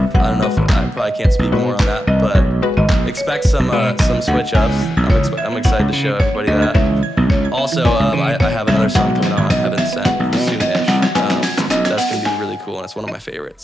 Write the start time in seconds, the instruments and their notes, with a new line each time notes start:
Already playing: marimba E5
0.14 slap bass B1, synth pluck G#3 F#4 B4, marimba F#5, kick
0.42 synth pluck G#3 F#4 B4
0.57 slap bass G#1
0.69 slap bass B1, kick, snare, clap
0.97 marimba D#5
1.25 marimba B4, kick
1.39 slap bass B1
1.52 slap bass B2, synth pluck G#3 F#4 B4
1.79 marimba B4, kick, snare, clap
2.07 slap bass C2, marimba D#5
2.35 slap bass B1, synth pluck G#3 F#4 C#5, kick
2.62 synth pluck G#3 F#4 B4
2.77 slap bass G#1, marimba D#5
2.89 slap bass B1, kick, snare, clap
3.17 marimba C#5
3.32 marimba B4
3.45 kick
3.60 slap bass B1
3.72 slap bass B2, synth pluck G#3 F#4 B4
4.00 slap bass B1, marimba D#5, kick, snare, clap
4.27 slap bass D2, marimba F#5
4.55 slap bass C#2, synth pluck B3 E4 C#5, marimba G#5, synth arpeggio sound G#6, kick, snare, crash
4.69 synth arpeggio sound B3
4.82 synth arpeggio sound E3
4.97 slap bass B1, synth arpeggio sound G#6
5.10 slap bass C#2, synth arpeggio sound B3, marimba C#5, kick, snare
5.25 synth arpeggio sound E3
5.37 marimba E5, synth arpeggio sound G#6
5.52 synth arpeggio sound B3
5.65 synth pluck B3 E4 C#5, marimba F#5, kick, snare
5.79 slap bass C#2
5.92 slap bass C#3
6.20 marimba C#5, synth arpeggio sound G#6, kick, snare
6.35 synth arpeggio sound B3
6.47 slap bass D2, marimba D#5
6.62 synth arpeggio sound G#6
6.74 slap bass C#2, synth pluck B3 E4 C#5, marimba E5, kick, snare
6.90 synth arpeggio sound E3
7.03 synth arpeggio sound G#6
7.17 slap bass B1, synth arpeggio sound B3
7.30 marimba C#5, kick, snare
7.45 synth arpeggio sound G#6
7.58 synth arpeggio sound B3, marimba E5
7.72 synth arpeggio sound E3
7.85 synth pluck B3 E4 C#5, marimba G#5, kick, snare
8.00 slap bass C#2
8.13 slap bass C#3, synth arpeggio sound E3
8.40 synth arpeggio sound B3, marimba C#5, kick, snare
8.68 slap bass C2, marimba E5, synth arpeggio sound G#6, snare
8.82 synth arpeggio sound B3
8.95 slap bass B1, synth pluck G#3 F#4 B4, marimba F#5, synth arpeggio sound G#6, kick, snare, closed hi-hat, tambourine
9.10 synth arpeggio sound B3
9.22 synth arpeggio sound F#3, snare, closed hi-hat, tambourine
9.37 slap bass G#1, synth arpeggio sound G#6
9.50 slap bass B1, synth arpeggio sound B3, marimba D#5, kick, snare, closed hi-hat, tambourine
9.65 synth arpeggio sound F#3
9.78 marimba E5, synth arpeggio sound G#6, snare, closed hi-hat, tambourine
9.92 synth arpeggio sound B3
10.05 synth pluck G#3 F#4 B4, marimba F#5, kick, snare, closed hi-hat, tambourine
10.20 slap bass B1
10.33 slap bass B2, snare, closed hi-hat, tambourine
10.47 snare
10.60 marimba D#5, synth arpeggio sound G#6, kick, snare, closed hi-hat, tambourine
10.75 synth arpeggio sound B3, snare
10.88 slap bass C2, marimba F#5, snare, closed hi-hat, tambourine
11.02 synth arpeggio sound G#6, snare
11.15 slap bass B1, synth pluck G#3 F#4 B4, marimba G#5, kick, snare, closed hi-hat, tambourine, shaker
11.30 synth arpeggio sound F#3, snare, shaker
11.43 synth arpeggio sound G#6, snare, open hi-hat, tambourine, shaker
11.57 slap bass G#1, synth arpeggio sound B3, snare, shaker
11.70 slap bass B1, marimba D#5, snare, closed hi-hat, tambourine, shaker
11.85 synth arpeggio sound G#6, snare, shaker
11.97 synth arpeggio sound B3, marimba F#5, open hi-hat, tambourine, shaker
12.12 synth arpeggio sound F#3, shaker
12.25 marimba G#5, kick, snare
13.08 marimba D#5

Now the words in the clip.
I don't know if I probably can't speak more on that, but expect some uh, some switch ups. I'm I'm excited to show everybody that. Also, um, I, I have another song coming out on Heaven Sent soonish. Um, that's to be really cool, and it's one of my favorites.